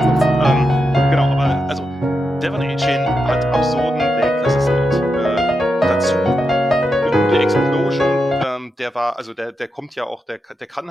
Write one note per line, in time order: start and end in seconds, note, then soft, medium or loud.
0.00 0.45 C2 medium
0.00 0.43 D#3 soft
0.00 0.43 A3 soft
0.00 0.43 F#4 soft
0.00 0.22 F#5 medium
0.21 0.46 D#5 medium
0.45 0.94 C#2 medium
0.45 0.91 C#3 soft
0.45 0.92 A#3 soft
0.45 0.92 F#4 soft
0.45 0.70 G#5 medium
0.70 0.95 F#5 medium
0.95 1.45 C#2 medium
0.95 1.42 C#3 soft
0.95 1.43 C#4 soft
0.95 1.43 G#4 soft
0.95 1.46 F5 medium
1.45 2.00 F#2 medium
1.45 2.81 F#5 medium
2.01 2.52 C#3 soft
2.01 2.52 C#4 soft
2.01 2.53 A#4 soft
2.56 3.02 C#3 soft
2.56 3.03 C#4 soft
2.56 3.03 A#4 soft
2.82 3.05 C#5 medium
2.82 3.06 F5 medium
3.06 3.53 B1 medium
3.06 3.18 F#5 medium
3.17 3.29 F5 medium
3.29 3.52 B4 soft
3.29 3.53 D#5 medium
3.54 4.41 D#3 soft
3.54 4.42 B3 soft
3.54 4.42 A#4 soft
3.54 3.77 D#5 medium
3.54 3.78 G#5 medium
3.77 4.00 D#5 soft
3.77 4.01 F#5 medium
4.00 4.22 C#5 medium
4.00 4.23 F5 medium
4.22 4.44 B4 medium
4.22 4.45 D#5 medium
4.45 4.90 C#2 medium
4.45 4.67 G#4 medium
4.45 4.67 C#5 medium
4.67 4.90 G#4 medium
4.67 4.91 B4 medium
4.90 5.79 F3 soft
4.90 5.79 B3 soft
4.90 5.79 G#4 soft
4.90 5.03 C#5 medium
5.03 5.15 B4 medium
5.14 5.26 C#5 medium
5.25 5.37 D#5 medium
5.37 5.49 F5 medium
5.49 5.60 D#5 medium
5.60 5.81 A#4 medium
5.60 5.82 C#5 medium
5.82 6.26 F#2 medium
5.82 6.04 B4 medium
5.82 6.04 D#5 medium
6.03 6.26 A#4 medium
6.03 6.27 C#5 medium
6.26 7.09 C#3 soft
6.26 7.10 A#3 soft
6.26 7.10 F#4 soft
6.26 6.38 F#5 medium
6.38 6.50 D#5 medium
6.49 6.71 C#5 medium
6.49 6.72 F5 medium
6.71 6.82 D#5 medium
6.83 6.93 B4 medium
6.92 7.03 C#5 medium
7.03 7.13 A#4 medium
7.12 7.55 G#2 medium
7.12 7.33 G#4 medium
7.12 7.34 B4 medium
7.32 7.54 F#4 medium
7.32 7.55 A#4 medium
7.55 8.38 C#3 soft
7.55 8.38 C#4 soft
7.55 8.38 F4 soft
7.55 7.98 G#4 medium
7.55 8.00 B4 medium
8.00 8.30 G#4 medium
8.00 8.32 C#5 medium
8.31 8.42 F5 medium